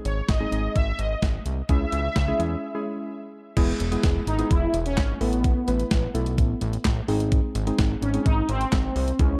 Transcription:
0.00 0.24 G#3 medium
0.00 0.24 C4 medium
0.00 0.24 D#4 medium
0.00 0.24 G#4 loud
0.05 0.22 G#1 loud
0.05 0.29 C#5 medium
0.05 closed hi-hat medium
0.28 0.45 G#1 loud
0.28 0.77 D#5 loud
0.28 kick loud
0.28 snare loud
0.28 closed hi-hat medium
0.40 0.49 G#3 medium
0.40 0.49 C4 medium
0.40 0.49 D#4 medium
0.40 0.49 G#4 medium
0.52 0.68 G#1 medium
0.52 1.23 G#3 medium
0.52 1.23 C4 medium
0.52 1.23 D#4 medium
0.52 1.23 G#4 medium
0.52 closed hi-hat medium
0.75 0.92 G#1 loud
0.75 1.00 E5 loud
0.75 kick loud
0.75 closed hi-hat medium
0.99 1.15 G#1 loud
0.99 1.42 D#5 loud
0.99 closed hi-hat medium
1.22 1.39 G#1 medium
1.22 kick loud
1.22 snare loud
1.22 closed hi-hat medium
1.46 1.62 C2 medium
1.46 closed hi-hat medium
1.69 1.86 C#2 loud
1.69 2.14 G#3 medium
1.69 2.14 C#4 medium
1.69 2.14 E4 medium
1.69 2.14 G#4 medium
1.69 3.06 E5 loud
1.69 kick loud
1.69 closed hi-hat medium
1.92 2.09 C#2 loud
1.92 closed hi-hat medium
2.16 2.33 C#2 loud
2.16 kick loud
2.16 snare loud
2.16 closed hi-hat medium
2.28 2.37 G#3 medium
2.28 2.37 C#4 medium
2.28 2.37 E4 medium
2.28 2.37 G#4 loud
2.39 2.56 E2 medium
2.39 2.66 G#3 medium
2.39 2.66 C#4 medium
2.39 2.66 E4 medium
2.39 2.66 G#4 loud
2.39 closed hi-hat medium
2.75 3.37 G#3 medium
2.75 3.37 C#4 medium
2.75 3.37 E4 medium
2.75 3.37 G#4 loud
3.57 3.73 E1 loud
3.57 3.83 G#3 medium
3.57 3.83 B3 medium
3.57 3.83 E4 medium
3.57 3.83 G#4 loud
3.57 kick loud
3.57 closed hi-hat medium
3.57 crash loud
3.80 3.97 E1 loud
3.80 closed hi-hat medium
3.92 4.27 G#3 medium
3.92 4.27 B3 medium
3.92 4.27 E4 medium
3.92 4.27 G#4 loud
3.92 closed hi-hat medium
4.03 4.20 E1 loud
4.03 kick loud
4.03 snare loud
4.03 closed hi-hat medium
4.27 4.43 G#1 loud
4.27 4.49 D#4 loud
4.27 closed hi-hat medium
4.39 5.10 G#3 medium
4.39 5.10 B3 medium
4.39 5.10 E4 medium
4.39 5.10 G#4 medium
4.39 closed hi-hat medium
4.51 4.67 E1 loud
4.51 4.87 E4 loud
4.51 kick loud
4.51 closed hi-hat medium
4.74 4.99 E1 loud
4.74 closed hi-hat medium
4.86 5.19 C#4 loud
4.86 closed hi-hat medium
4.97 5.14 G#1 loud
4.97 kick loud
4.97 snare loud
4.97 clap medium
4.97 closed hi-hat medium
5.21 5.54 A1 loud
5.21 5.58 A3 medium
5.21 5.58 B3 medium
5.21 7.04 B3 loud
5.21 5.58 E4 medium
5.21 5.58 A4 medium
5.21 open hi-hat medium
5.33 closed hi-hat medium
5.44 kick loud
5.44 closed hi-hat medium
5.68 5.84 A1 loud
5.68 6.03 A3 medium
5.68 6.03 B3 medium
5.68 6.03 E4 medium
5.68 6.03 B4 medium
5.68 closed hi-hat medium
5.80 closed hi-hat medium
5.91 6.08 A1 loud
5.91 kick loud
5.91 snare loud
5.91 closed hi-hat medium
6.14 6.40 B1 medium
6.14 6.86 A3 medium
6.14 6.86 B3 medium
6.14 6.86 E4 medium
6.14 6.86 A4 loud
6.14 closed hi-hat medium
6.26 closed hi-hat medium
6.38 6.55 A1 loud
6.38 kick loud
6.38 closed hi-hat medium
6.61 6.78 A1 loud
6.61 closed hi-hat medium
6.73 closed hi-hat medium
6.85 7.01 A1 loud
6.85 kick loud
6.85 snare loud
6.85 clap medium
6.85 closed hi-hat medium
7.08 7.41 G#1 loud
7.08 7.55 G#3 loud
7.08 7.55 C4 medium
7.08 7.55 D#4 medium
7.08 7.55 G#4 loud
7.08 open hi-hat medium
7.20 closed hi-hat medium
7.32 kick loud
7.32 closed hi-hat medium
7.55 7.72 G#1 loud
7.55 closed hi-hat medium
7.67 8.03 G#3 medium
7.67 8.03 C4 medium
7.67 8.03 D#4 medium
7.67 8.03 G#4 loud
7.67 closed hi-hat medium
7.79 7.95 G#1 loud
7.79 kick loud
7.79 snare loud
7.79 closed hi-hat medium
8.02 8.18 G#1 loud
8.02 8.26 C#4 loud
8.02 closed hi-hat medium
8.14 8.85 G#3 medium
8.14 8.85 C4 medium
8.14 8.85 D#4 medium
8.14 8.85 G#4 medium
8.14 closed hi-hat medium
8.26 8.42 G#1 loud
8.26 8.50 D#4 loud
8.26 kick loud
8.26 closed hi-hat medium
8.49 8.65 G#1 loud
8.49 8.95 C4 loud
8.49 closed hi-hat medium
8.61 closed hi-hat medium
8.72 8.89 G#1 loud
8.72 kick loud
8.72 snare loud
8.72 clap medium
8.72 closed hi-hat medium
8.96 9.12 C2 loud
8.96 9.18 C4 loud
8.96 open hi-hat medium
9.08 closed hi-hat medium
9.19 9.36 C#2 loud
9.19 9.37 G#3 medium
9.19 9.39 C#4 loud
9.19 9.37 C#4 medium
9.19 9.37 E4 medium
9.19 9.37 G#4 medium
9.19 kick loud
9.19 closed hi-hat medium

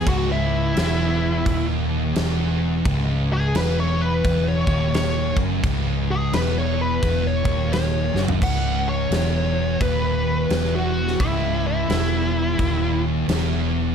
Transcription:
0.07 0.72 C#1 loud
0.07 0.78 C#2 loud
0.07 0.30 F#4 loud
0.07 kick loud
0.07 crash medium
0.32 1.66 E4 medium
0.77 1.42 E1 loud
0.77 1.46 E2 loud
0.77 snare loud
0.77 crash medium
1.46 2.11 D#1 loud
1.46 2.15 D#2 loud
1.46 kick loud
1.46 crash medium
2.16 2.82 E1 medium
2.16 2.85 E2 medium
2.16 snare loud
2.16 crash medium
2.85 3.51 C#1 medium
2.85 3.54 C#2 loud
2.85 kick loud
2.85 crash medium
3.33 3.55 G#4 loud
3.55 4.21 E1 loud
3.55 4.23 E2 loud
3.55 3.78 B4 medium
3.55 snare loud
3.55 crash medium
3.80 4.01 C#5 loud
4.01 4.46 B4 loud
4.25 4.64 E1 loud
4.25 4.66 E2 loud
4.25 kick loud
4.25 crash medium
4.49 4.93 C#5 loud
4.67 5.33 D#1 medium
4.67 5.35 D#2 medium
4.67 kick loud
4.94 5.36 C#5 loud
4.94 snare loud
4.94 crash medium
5.36 5.62 F#1 loud
5.36 5.62 F#2 loud
5.36 kick loud
5.63 6.29 C#1 medium
5.63 6.32 C#2 loud
5.63 kick loud
5.63 crash medium
6.11 6.33 G#4 loud
6.33 6.98 E1 medium
6.33 7.01 E2 loud
6.33 6.56 B4 medium
6.33 snare loud
6.33 crash medium
6.58 6.80 C#5 loud
6.81 7.25 B4 medium
7.02 7.42 E1 loud
7.02 7.43 E2 loud
7.02 kick loud
7.02 crash medium
7.27 7.71 C#5 loud
7.43 8.10 D#1 loud
7.43 8.12 D#2 medium
7.43 kick loud
7.73 8.14 C#5 loud
7.73 snare loud
7.73 crash medium
8.13 8.40 F#1 loud
8.13 8.40 F#2 loud
8.13 snare medium
8.28 floor tom loud
8.41 9.07 C#1 loud
8.41 9.10 C#2 loud
8.41 8.88 F#5 loud
8.41 kick loud
8.41 crash loud
8.89 9.78 C#5 medium
9.10 9.76 E1 medium
9.10 9.80 E2 loud
9.10 snare loud
9.10 crash medium
9.80 10.46 D#1 loud
9.80 10.50 D#2 loud
9.80 10.71 B4 loud
9.80 kick loud
9.80 crash medium
10.50 11.15 E1 medium
10.50 11.19 E2 loud
10.50 snare loud
10.50 crash medium
10.75 11.19 F#4 loud
11.07 snare soft
11.20 11.85 C#1 medium
11.20 11.88 C#2 loud
11.20 11.65 E4 medium
11.20 kick loud
11.20 crash medium
11.67 13.02 E4 loud
11.89 12.55 E1 medium
11.89 12.58 E2 loud
11.89 snare loud
11.89 crash medium
12.59 13.24 D#1 loud
12.59 13.28 D#2 loud
12.59 kick loud
12.59 crash medium
13.28 13.94 E1 medium
13.28 13.95 E2 loud
13.28 snare loud
13.28 crash medium

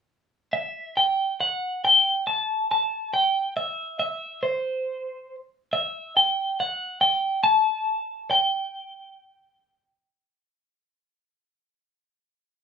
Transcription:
0.53 0.93 E5 soft
0.97 1.37 G5 soft
1.41 1.84 F#5 soft
1.85 2.24 G5 soft
2.27 2.70 A5 soft
2.71 3.13 A5 soft
3.14 3.56 G5 soft
3.57 3.98 E5 soft
4.00 4.43 E5 soft
4.43 5.35 C5 soft
5.73 6.16 E5 soft
6.17 6.60 G5 soft
6.60 7.01 F#5 soft
7.01 7.40 G5 medium
7.44 8.30 A5 medium
8.31 10.41 G5 soft

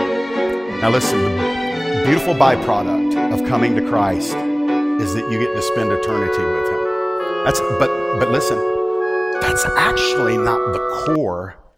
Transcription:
0.00 0.68 A#3 soft
0.00 0.68 C#4 soft
0.00 0.68 A#4 medium
0.00 0.50 C#5 medium
0.34 0.42 F#3 soft
0.34 0.42 A#3 soft
0.34 0.42 C#4 soft
0.34 0.42 C#5 soft
0.67 0.94 G2 medium
0.67 1.70 B3 soft
0.67 1.01 B4 medium
0.67 1.34 D5 medium
1.02 1.10 D3 soft
1.02 1.10 B3 soft
1.02 1.37 G4 medium
1.02 1.10 G4 soft
1.02 1.10 B4 soft
1.37 1.45 D3 soft
1.37 1.46 B3 soft
1.37 1.46 G4 soft
1.37 1.71 B4 medium
1.37 1.46 B4 soft
1.37 1.72 G5 medium
1.71 1.98 E2 medium
1.71 2.42 C#4 soft
1.71 2.06 A4 medium
1.71 2.05 F#5 medium
2.05 2.14 G3 soft
2.05 2.14 C#4 soft
2.05 2.13 G4 soft
2.05 2.42 G4 soft
2.05 2.13 B4 soft
2.05 2.42 E5 medium
2.42 2.70 F#2 soft
2.42 2.50 E3 soft
2.42 2.77 A#3 soft
2.42 2.50 C#4 soft
2.42 2.78 E4 soft
2.42 2.50 F#4 soft
2.42 2.78 F#4 soft
2.42 2.50 A#4 soft
2.42 2.78 C#5 medium
2.77 3.07 B1 soft
2.77 3.11 B3 soft
2.77 3.11 D4 soft
2.77 4.87 D4 soft
2.77 4.63 B4 soft
3.15 3.24 D3 soft
3.15 3.87 B3 soft
3.15 3.24 D4 soft
3.15 3.24 F#4 soft
3.15 3.24 B4 soft
3.54 3.63 D3 soft
3.54 3.63 D4 soft
3.54 3.62 F#4 soft
3.54 3.62 B4 soft
3.91 4.21 B1 soft
3.91 4.29 E4 soft
4.29 4.37 D3 soft
4.29 4.37 D4 soft
4.29 5.05 D4 soft
4.29 4.37 F#4 soft
4.29 4.37 B4 soft
4.67 4.75 D3 soft
4.67 4.75 D4 soft
4.67 4.76 F#4 soft
4.67 4.76 B4 soft
4.67 5.02 D5 soft
5.04 7.16 F#3 soft
5.04 7.16 A4 soft
5.04 6.13 C#5 medium
5.04 7.16 C#6 soft
6.12 6.84 B4 medium
6.85 7.19 A4 medium
7.19 8.31 F3 soft
7.19 7.60 G#4 medium
7.19 8.30 G#4 soft
7.19 9.30 C#6 soft
7.58 8.83 C#5 medium
8.28 9.34 F#3 soft
8.28 9.34 A4 soft
9.00 9.36 G#5 medium
9.34 11.15 B2 soft
9.34 11.15 F#4 soft
9.34 10.41 F#5 medium
9.34 11.15 D6 soft
10.39 11.09 E5 medium
11.09 11.15 D5 medium

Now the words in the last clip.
Now, listen, the beautiful byproduct of coming to Christ is that you get to spend eternity with him. That's, but, but listen, that's actually not the core